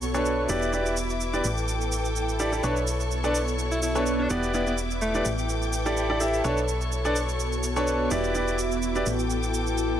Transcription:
Already playing: B1 B3 F#4 A4 C#5 C#6
0.02 shaker
0.14 D4 A4 B4 C#5, shaker
0.25 shaker
0.49 E1 E4 G4 B4 D5 E5 D6, shaker
0.62 B4, shaker
0.73 E4 G4 B4 D5, shaker
0.86 shaker
0.97 shaker
1.10 shaker
1.21 shaker
1.33 E4 G4 B4 D5, shaker
1.44 A1 A4 G5, shaker
1.57 shaker
1.68 shaker
1.81 shaker
1.88 E5, shaker
1.98 B5
2.05 shaker
2.16 shaker
2.29 shaker
2.40 E4 G4 A4 D5, shaker
2.52 E4 G4 A4, shaker
2.63 B1 B3 D4 A4 B4 C#5 C#6, shaker
2.76 shaker
2.87 shaker
3.00 shaker
3.11 F#4, shaker
3.24 D4 A4 B4 D5, shaker
3.35 shaker
3.48 shaker
3.59 shaker
3.72 E4, shaker
3.83 E4, shaker
3.95 D4 A4 B4 C#5, shaker
4.06 shaker
4.19 D4
4.30 E1 B3 E4 G4 B4 D5 E5 D6, shaker
4.38 B4
4.43 shaker
4.54 B3 E4 G4 B4 D5, shaker
4.67 B3, shaker
4.78 shaker
4.91 shaker
5.02 A3, shaker
5.14 E4 G4 B4 D5, shaker
5.25 A1 A4 G5, shaker
5.38 shaker
5.49 E5, shaker
5.62 shaker
5.73 shaker
5.80 B5
5.86 E4 G4 A4 D5, shaker
5.97 shaker
6.10 E4 G4 A4 D5
6.21 E4 G4 A4 E5, shaker
6.34 shaker
6.44 B1 B3 D4 A4 B4 C#5 C#6, shaker
6.57 shaker
6.62 F#4
6.68 shaker
6.81 shaker
6.92 shaker
7.05 D4 A4 B4 D5, shaker
7.16 shaker
7.29 shaker
7.40 shaker
7.53 shaker
7.63 shaker
7.76 D4 A4 B4 C#5, shaker
7.87 shaker
8.11 E1 E4 G4 B4 D5 E5 D6, shaker
8.24 shaker
8.35 E4 G4 B4 D5, shaker
8.48 shaker
8.59 shaker
8.72 shaker
8.83 shaker
8.95 E4 G4 B4 D5, shaker
9.06 A1 A4 G5 D6, shaker
9.19 shaker
9.30 shaker
9.43 shaker
9.54 E5, shaker
9.59 B5
9.67 shaker
9.78 shaker

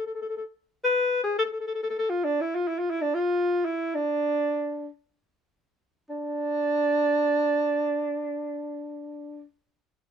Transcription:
0.06 A4
0.15 A4
0.22 A4
0.29 A4
0.37 A4
0.84 B4
1.24 G#4
1.39 A4
1.45 A4
1.53 A4
1.60 A4
1.67 A4
1.75 A4
1.83 A4
1.90 A4
1.98 A4
2.10 F4
2.24 D4
2.41 E4
2.55 F4
2.68 E4
2.79 F4
2.91 E4
3.02 D4
3.15 F4
3.65 E4
3.95 D4
6.10 D4

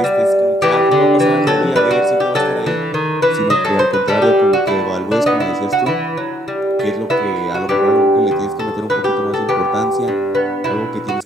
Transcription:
0.04 G3
0.62 E3 G4
0.91 D3
1.20 E3
1.47 F#3 A4
1.76 G3 B4
1.91 F#4
2.20 G4
2.35 F#3 A4
2.66 E3
2.94 D#3
3.22 E3 B4
3.50 F#3 D#5
3.65 A4
3.79 C5
3.93 B4
4.08 G3 A4
4.22 G4
4.53 F#4
4.67 A3 E4
5.11 D4
5.26 B3 D#4
5.40 E4
5.73 F#4
5.86 E3 E4
6.17 F#3
6.48 G3
6.79 A3
7.10 B3 E4
7.55 F#4
7.69 G2 B3 G4
8.31 E2
8.59 A4
8.90 F#2 B4
9.04 G4
9.34 A4
9.49 E2 B3 G4
10.08 G2
10.35 B3
10.64 B2 E4
11.08 F#4

